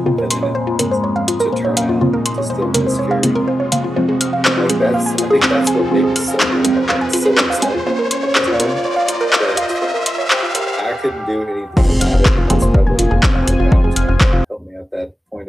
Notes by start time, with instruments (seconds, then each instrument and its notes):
Already playing: synth drone F2 G#3, analog synth pad C4, riser
0.06 synth stab C#3 A#3 C4, analog synth pad A#3, analog synth lead A#3, synth pluck F4
0.18 synth pluck A#4
0.30 synth pluck C6, closed hi-hat
0.43 synth pluck C#5
0.55 synth pluck C5
0.67 synth pluck F4
0.79 synth stab C#3 A#3 C4, analog synth lead G#3, synth pluck A#4, closed hi-hat
0.91 synth pluck C5
1.04 synth pluck C#5
1.16 synth pluck F5
1.28 synth pluck F4, closed hi-hat
1.40 synth pluck A#4
1.52 analog synth lead A#3, synth pluck C5
1.65 synth pluck C#5
1.77 synth pluck F5, closed hi-hat
1.89 synth pluck F4
2.01 synth stab C#3 A#3 C4, analog synth pad G#3, synth pluck F4
2.13 synth pluck A#4
2.26 synth pluck C6, closed hi-hat
2.38 synth pluck C#5
2.50 analog synth lead C4, synth pluck C5
2.62 synth pluck F4
2.74 synth stab C#3 A#3 C4, synth pluck A#4, closed hi-hat
2.87 synth pluck C5
2.99 synth pluck C#5
3.11 synth pluck F5
3.23 synth stab C#3 A#3 C4, synth pluck F4, closed hi-hat
3.35 synth pluck A#4
3.48 synth pluck C5
3.60 synth pluck C#5
3.72 synth stab C#3 A#3 C4, synth pluck F5, closed hi-hat
3.84 synth pluck F4
3.96 analog synth pad F3 C4 G#4, synth stab F3 G#3 C4, analog synth lead C4, synth pluck F4
4.09 synth pluck G#4
4.21 synth pluck F6, closed hi-hat
4.33 synth pluck F5
4.45 synth pluck C5, clap
4.57 synth pluck F4
4.69 synth stab F3 G#3 C4, analog synth lead A#3, synth pluck G#4, closed hi-hat
4.82 synth pluck C5
4.94 synth pluck F5
5.06 synth pluck G#5
5.18 synth pluck F4, closed hi-hat
5.30 synth pluck G#4
5.43 analog synth lead C4, synth pluck C5, clap
5.55 synth pluck F5
5.67 synth pluck G#5, closed hi-hat
5.79 synth pluck F4
5.91 synth stab F3 G#3 C4, synth pluck F4
6.04 synth pluck G#4
6.16 synth pluck F6, closed hi-hat
6.28 synth pluck F5
6.40 analog synth lead C4, synth pluck C5, clap
6.52 synth pluck F4
6.65 synth stab F3 G#3 C4, synth pluck G#4, closed hi-hat
6.77 synth pluck C5
6.89 synth pluck F5, clap
7.01 synth pluck G#5
7.13 synth pluck F4, closed hi-hat
7.26 synth pluck G#4
7.38 synth pluck C5, clap
7.50 synth pluck F5
7.62 synth stab F3 G#3 C4, synth pluck G#5, closed hi-hat
7.74 synth pluck F4
7.87 synth stab C#3 A#3 C5, analog synth pad A#3 C5, analog synth lead C#4, synth pluck F4
7.99 synth pluck A#4
8.11 synth pluck C6, closed hi-hat
8.23 synth pluck C#5
8.35 synth pluck C5, clap
8.48 synth pluck F4
8.60 synth stab C#3 A#3 C4, analog synth lead F4, synth pluck A#4, closed hi-hat
8.72 synth pluck C5
8.84 synth pluck C#5
8.96 synth pluck F5
9.09 synth pluck F4, closed hi-hat
9.21 synth pluck A#4
9.33 analog synth lead F4, synth pluck C5, clap
9.45 synth pluck C#5
9.57 synth pluck F5, closed hi-hat
9.69 synth pluck F4
9.82 synth stab C#3 A#3 C4, synth pluck F4
9.94 synth pluck A#4
10.06 synth pluck C6, closed hi-hat
10.18 synth pluck C#5
10.30 analog synth lead G4, synth pluck C5, clap
10.43 synth pluck F4
10.55 synth stab C#3 A#3 C4, synth pluck A#4, closed hi-hat
10.67 synth pluck C5
11.77 synth drone F2 G#3, synth stab F3 G#3 C4, analog synth lead C4, analog synth pad F4 C5 G#5, synth pluck F4 F5, kick, crash, impact
11.89 analog synth bass F1, synth pluck G#4 G#5
12.01 analog synth bass F1, synth pluck F6, closed hi-hat
12.13 analog synth bass F1, synth pluck F5 F6
12.26 synth pluck C5 C6, kick, clap
12.38 analog synth bass F1, synth pluck F4 F5
12.50 analog synth bass F1, synth stab F3 G#3 C4, analog synth lead A#3, synth pluck G#4 G#5, closed hi-hat
12.62 analog synth bass F1, synth pluck C5 C6
12.74 synth pluck F5 F6, kick
12.87 analog synth bass F1, synth pluck G#5 G#6
12.99 analog synth bass F1, synth pluck F4 F5, closed hi-hat
13.11 analog synth bass F1, synth pluck G#4 G#5
13.23 analog synth lead C4, synth pluck C5 C6, kick, clap
13.35 analog synth bass F1, synth pluck F5 F6
13.47 analog synth bass F1, synth pluck G#5 G#6, closed hi-hat
13.60 analog synth bass F1, synth pluck F4 F5
13.72 synth stab F3 G#3 C4, synth pluck F4 F5, kick
13.84 analog synth bass F1, synth pluck G#4 G#5
13.96 analog synth bass F1, synth pluck F6, closed hi-hat
14.08 analog synth bass F1, synth pluck F5 F6
14.21 analog synth lead C4, synth pluck C5 C6, kick, clap
14.33 analog synth bass F1, synth pluck F4 F5